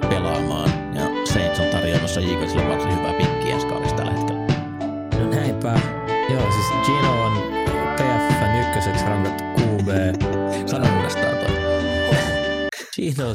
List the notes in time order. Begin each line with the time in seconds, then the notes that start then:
0.01 B1 G2 D3 G3 B3 D4 G4 A4 B4 D5 F#5, kick, closed hi-hat
0.23 B4 G5
0.34 G3 B3 D4 G4, closed hi-hat
0.65 C#2 G3 B3 D4 G4, snare, closed hi-hat
0.97 G3 B3 D4 G4 A4, muted fingered electric bass stroke, closed hi-hat
1.14 B4
1.28 D2 G2 D3 G3 B3 D4 G4 D5, kick, closed hi-hat
1.60 G3 B3 D4 G4, closed hi-hat
1.93 E2 G3 B3 D4 G4, snare, closed hi-hat
2.24 G3 B3 D4 G4 B4, closed hi-hat
2.41 A4
2.56 D2 D3 A3 D4 F#4 A4 B4 D5, kick, closed hi-hat
2.60 G5
2.80 A4 F#5
2.88 A3 D4 F#4, closed hi-hat
3.20 B1 D3 A3 D4 F#4, snare, closed hi-hat
3.51 A3 D4 F#4 B5, closed hi-hat
3.83 A1 D3 A3 D4 F#4 A5, kick, closed hi-hat
4.00 G5
4.15 A3 D4 F#4 A5, closed hi-hat
4.33 G5
4.47 G1 D3 A3 D4 F#4 F#5, snare, closed hi-hat
4.80 A3 D4 F#4 E5, closed hi-hat
5.11 A1 A2 E3 A3 C#4 E4 A4, kick, closed hi-hat
5.43 A3 C#4 E4, closed hi-hat
5.76 A#1 E3 A3 C#4 D4 E4 A4 E5, snare, closed hi-hat
5.97 C#4
6.07 A3 C#4 E4 A4, muted fingered electric bass stroke, closed hi-hat
6.23 B4
6.39 B1 A2 E3 A3 C#4 E4 C5, kick, closed hi-hat
6.70 A3 C#4 E4, closed hi-hat
7.02 C#2 E3 A3 C#4 E4 A4, snare, closed hi-hat
7.35 A3 C#4 E4 B4, closed hi-hat
7.51 A4
7.66 D2 D3 A3 D4 F#4 A4 C#5 E5, kick, closed hi-hat
7.88 D5
7.93 F#5
7.98 A3 D4 F#4, closed hi-hat
8.30 E2 D3 A3 D4 F#4, snare, closed hi-hat
8.62 A3 D4 F#4, closed hi-hat
8.94 F#2 D3 A3 D4 F#4, kick, closed hi-hat
9.25 A3 D4 F#4, closed hi-hat
9.57 G#2 D3 D4 F#4, snare, closed hi-hat
9.88 D4 F#4, closed hi-hat
10.20 G2 D3 G3 B3 D4 G4 B4, kick, closed hi-hat
10.52 G3 B3 D4 G4, closed hi-hat
10.84 F#2 B3 D4 G4 A4 D5 F#5, snare, closed hi-hat
10.99 B4
11.07 B4 G5
11.15 B3 D4 G4 D5, closed hi-hat
11.47 E2 G2 D3 G3 B3 D4 G4 D5, kick, closed hi-hat
11.79 G3 B3 D4 G4, closed hi-hat
12.10 D2 G3 B3 D4 G4, snare, closed hi-hat
12.43 G3 B3 D4 G4, closed hi-hat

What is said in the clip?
pelaamaan ja Saints on tarjoamassa Eaglesille varsin hyvää pikkiä ensi kaudeksi tällä hetkellä. No näinpä. Joo, siis Gino on äh, PFFn ykköseksi rankattu QB. Sano Joo. uudestaan toi. Gino